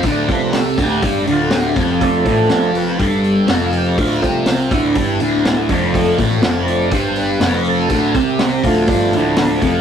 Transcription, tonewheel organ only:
X:1
M:4/4
L:1/8
Q:1/4=122
K:Ddor
V:1 name="Tonewheel organ"
d B A G2 F G z | A3 B A3 G | F3 E4 D- | D z2 d c B2 A- |
A G2 F2 E D z |]
V:2 name="Tonewheel organ"
z [F,A,D] z6 | [F,A,D]3 z4 z | z [F,A,D] z6 | [F,A,D]3 [F,A,D] z4 |
z3 [F,A,D]4- [F,A,D] |]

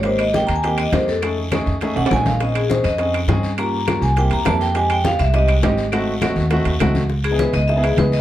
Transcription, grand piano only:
X:1
M:4/4
L:1/16
Q:1/4=204
K:Ab
V:1 name="Grand piano"
[B,CEG]3 z [B,CEG]3 z [B,CEG]3 z [B,CEG]3 z | [=A,^CE^G]3 z [A,CEG]3 z [A,CEG]3 z [A,CEG]3 z | [CDEA]3 z [CDEA]3 z [CDEA]3 z [CDEA]3 z | [B,DFG]3 z [B,DFG]3 z [B,C=EG]3 z [B,CEG]3 z |
[A,CEG]3 z [A,CEG]3 z [A,CEG]3 z [A,CEG]3 z | [=A,CE_G]3 z [A,CEG]3 z [A,CEG]3 z [A,CEG]3 z | [K:C#m] z3 [B,DEG]3 z2 [B,DEG] [B,DEG] [B,DEB] z [B,DEG]2 z2 |]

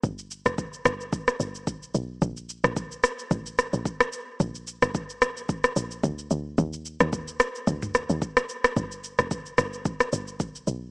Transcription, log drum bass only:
X:1
M:4/4
L:1/16
Q:"Swing 16ths" 1/4=110
K:Fmix
V:1 name="Log drum bass" clef=bass
G,,,3 F,,,3 G,,,4 G,,,2 =B,,,2 B,,,2 | B,,,3 B,,,3 z2 A,,,3 B,,, z4 | B,,,3 G,,,3 B,,,4 B,,,2 D,,2 D,,2 | E,,3 E,,3 z2 D,,3 E,, z4 |
G,,,3 F,,,3 G,,,4 G,,,2 =B,,,2 B,,,2 |]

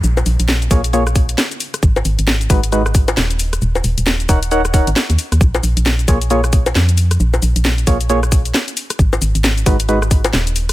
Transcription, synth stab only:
X:1
M:4/4
L:1/8
Q:"Swing 16ths" 1/4=134
K:Bbphr
V:1 name="Synth stab"
z3 [B,FAd] [B,FAd] z3 | z3 [A,EGc] [A,EGc] z3 | z3 [EBdg] [EBdg] [EBdg] z2 | z3 [B,FAd] [B,FAd] z3 |
z3 [B,FAd] [B,FAd] z3 | z3 [A,EGc] [A,EGc] z3 |]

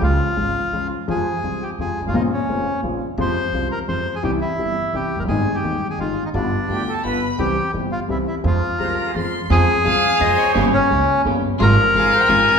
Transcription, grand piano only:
X:1
M:3/4
L:1/16
Q:1/4=171
K:Fm
V:1 name="Grand piano" clef=bass
[D,,D,F,A,F]2 z2 [A,,,A,,D,F,A,F]2 z2 [D,,D,F,A,F]2 z2 | [F,,C,F,A,F]2 z2 [C,,C,F,A,F]2 z2 [F,,C,F,A,F]2 z/2 G,,,/2 A,,,/2 =A,,,/2 | [B,,,B,,D,B,CF]2 z2 [F,,,F,,D,B,CF]2 z2 [B,,,B,,D,B,CF]2 z2 | [F,,C,F,A,F]2 z2 [C,,C,F,A,F]2 z2 [F,,C,F,A,F]2 z2 |
[C,,C,=E,G,=E]2 z2 [G,,,G,,C,E,G,E]2 z2 [C,,C,E,G,E]2 z/2 F,,,/2 _G,,,/2 =G,,,/2 | [A,,,A,,C,E,A,E]2 z2 [E,,,E,,C,E,A,E]2 z2 [A,,,A,,C,E,A,E]2 z2 | [G,,,G,,=D,G,=B,F]2 z2 [=D,,D,G,B,F]2 z2 [G,,,G,,D,G,B,F]2 z2 | [C,,C,=E,G,CG]2 z2 [G,,,G,,E,G,CG]2 z2 [C,,C,E,G,CG]2 z2 |
[F,,F,A,CA]2 z2 [C,,C,F,A,CA]2 z2 [F,,F,A,CA]2 z2 | [F,,F,A,CA]2 z2 [C,,C,F,A,CA]2 z2 [F,,F,A,CA]2 z2 | [G,,,G,,D,G,B,G]2 z2 [D,,D,G,B,G]2 z2 [G,,,G,,D,G,B,G]2 z2 | [A,,,A,,C,F,A,F]2 z2 [A,,,A,,C,F,A,F]2 z2 [A,,,A,,C,F,A,F]2 z2 |]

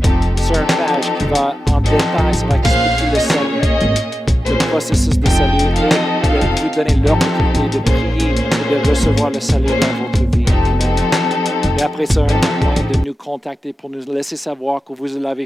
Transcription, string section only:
X:1
M:4/4
L:1/16
Q:"Swing 16ths" 1/4=92
K:Bbdor
V:1 name="String section"
[F,CEG=A]2 [F,CEGA]8 z [F,CEGA]4- [F,CEGA] | [B,,B,DAc]2 [B,,B,DAd]8 z [B,,B,DAc]3 z2 | [F,CEG=A]2 [F,CEGA]8 z [F,CEGA]4- [F,CEGA] | [B,,B,DAc]2 [B,,B,DAc]8 z [B,,B,DAc]3 z2 |
[F,CEG=A]2 [F,CEGA]8 z [F,CEGA]4- [F,CEGA] |]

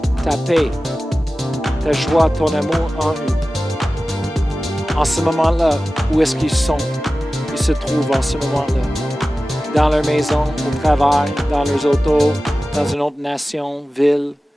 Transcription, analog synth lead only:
X:1
M:4/4
L:1/16
Q:"Swing 16ths" 1/4=111
K:Gdor
V:1 name="Analog synth lead"
z16 | c2 c2 B3 d3 c2 B4 | G8 z8 | c2 c2 B3 d3 c2 B4 |
G8 z8 | c2 c2 B3 d3 c2 B4 |]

